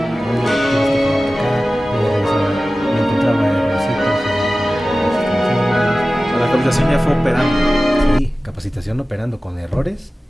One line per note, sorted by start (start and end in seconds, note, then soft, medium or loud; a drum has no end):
0.00 0.49 D#2 medium
0.00 0.45 E2 soft
0.00 0.16 A#2 soft
0.00 0.03 A#3 soft
0.00 0.20 A#3 medium
0.00 0.38 A#3 soft
0.00 0.13 E4 medium
0.00 0.25 G4 soft
0.00 0.10 A#4 soft
0.00 0.49 A#4 soft
0.00 0.48 D#5 medium
0.13 0.44 G#3 medium
0.13 0.46 D#4 soft
0.13 0.44 B4 medium
0.13 0.44 G#5 medium
0.25 0.46 G4 soft
0.43 2.20 G#1 medium
0.43 2.19 G#2 medium
0.43 0.67 G#3 medium
0.43 1.61 B3 medium
0.43 1.61 D#4 medium
0.43 2.20 G#4 medium
0.43 0.68 B4 medium
0.43 1.35 E5 medium
0.43 1.35 C#6 medium
0.43 0.74 D#6 medium
0.43 concert bass drum medium
0.43 crash medium
0.48 3.94 D#3 medium
0.48 2.21 B3 medium
0.48 1.36 C#4 medium
0.76 1.24 G#4 medium
1.06 1.53 D#3 soft
1.34 1.82 G#3 medium
1.34 1.65 B3 medium
1.34 1.65 D#5 medium
1.34 1.66 B5 medium
1.64 1.94 G#3 medium
1.64 2.22 B3 medium
1.64 2.22 D#4 medium
1.64 2.11 B4 medium
1.64 1.94 B4 medium
1.64 1.94 G#5 medium
1.93 2.10 A#3 medium
1.93 2.23 G#4 medium
1.93 2.09 C#5 medium
1.93 2.09 A#5 medium
2.09 2.24 B3 medium
2.09 2.24 D#5 medium
2.09 2.24 B5 medium
2.22 3.94 G1 medium
2.22 3.92 G2 medium
2.22 3.93 G2 medium
2.22 2.38 A#3 medium
2.22 2.45 A#3 medium
2.22 2.80 C#4 medium
2.22 3.94 C#4 medium
2.22 2.80 D#4 medium
2.22 3.93 A#4 medium
2.22 2.37 C#5 medium
2.22 2.43 C#5 medium
2.22 2.38 A#5 medium
2.22 2.51 D#6 medium
2.38 2.68 G3 medium
2.38 2.67 A#4 medium
2.38 2.68 G5 medium
2.53 2.99 A#4 medium
2.67 2.82 G#3 medium
2.67 2.82 B4 medium
2.67 2.83 G#5 medium
2.80 3.28 G3 medium
2.80 3.39 A#3 medium
2.80 3.94 C#4 medium
2.80 3.94 D#4 medium
2.80 3.40 C#5 medium
2.80 3.40 A#5 medium
3.10 3.56 C#4 medium
3.40 3.86 D#5 medium
3.67 3.94 G3 medium
3.67 3.97 A#4 medium
3.67 3.96 A#4 medium
3.67 3.96 G5 medium
3.95 5.70 G#1 medium
3.95 5.70 G#2 medium
3.95 5.67 G#2 medium
3.95 5.65 D#3 medium
3.95 4.16 G#3 medium
3.95 4.69 B3 medium
3.95 7.33 B3 medium
3.95 5.69 B3 medium
3.95 5.67 D#4 medium
3.95 7.34 G#4 medium
3.95 4.17 B4 medium
3.95 4.70 D#5 medium
3.95 4.70 B5 loud
3.95 4.24 D#6 medium
4.26 4.73 G#4 medium
4.55 5.02 D#3 medium
4.70 4.85 G#3 medium
4.70 4.85 B4 medium
4.70 4.84 G#5 medium
4.81 5.13 C#5 medium
4.81 5.12 A#5 medium
4.85 5.14 A#3 medium
4.85 5.31 B3 medium
5.12 5.71 F#3 medium
5.12 5.71 A#4 medium
5.12 5.59 D#5 medium
5.12 5.70 F#5 medium
5.43 5.71 G#4 medium
5.69 7.34 E1 medium
5.69 7.33 E2 medium
5.69 7.34 E2 medium
5.69 7.34 E3 medium
5.69 5.89 G#3 medium
5.69 5.85 G#3 medium
5.69 6.25 B3 medium
5.69 6.26 E4 medium
5.69 5.90 B4 medium
5.69 5.84 G#5 medium
5.69 5.96 E6 medium
5.74 5.86 B4 medium
5.85 6.13 E3 medium
5.85 6.13 G#4 medium
5.85 6.14 E5 medium
6.00 6.44 G#4 medium
6.12 6.26 F#3 medium
6.12 6.27 A#4 medium
6.12 6.27 F#5 medium
6.25 6.71 B2 medium
6.25 6.81 G#3 medium
6.25 7.35 B3 medium
6.25 7.35 E4 medium
6.25 6.82 B4 medium
6.25 6.82 G#5 medium
6.54 6.98 B3 medium
6.81 7.26 E5 medium
7.08 7.37 G#4 medium
7.37 7.86 F1 medium
7.37 8.19 F2 medium
7.37 7.86 F2 medium
7.37 8.19 F3 medium
7.37 8.19 G#3 medium
7.37 8.17 C4 loud
7.37 7.46 D4 medium
7.37 8.19 D4 medium
7.37 7.46 G#4 medium
7.37 8.19 G#4 medium
7.37 8.19 D5 medium
7.37 8.16 D#5 loud
7.37 8.16 C6 loud
7.37 8.19 F6 medium
7.65 7.73 D4 medium
7.65 8.09 G#4 medium
7.65 7.74 G#4 medium
7.93 8.19 F1 medium
7.93 8.19 F2 medium
7.93 8.19 F3 medium
7.93 8.01 D4 medium
7.93 8.02 G#4 medium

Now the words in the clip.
Oye, tienes que fijarte acá, me revisaba, me encontraba errorcitos en, en las estimaciones. O sea, la capacitación ya fue operando. Sí, capacitación operando con errores,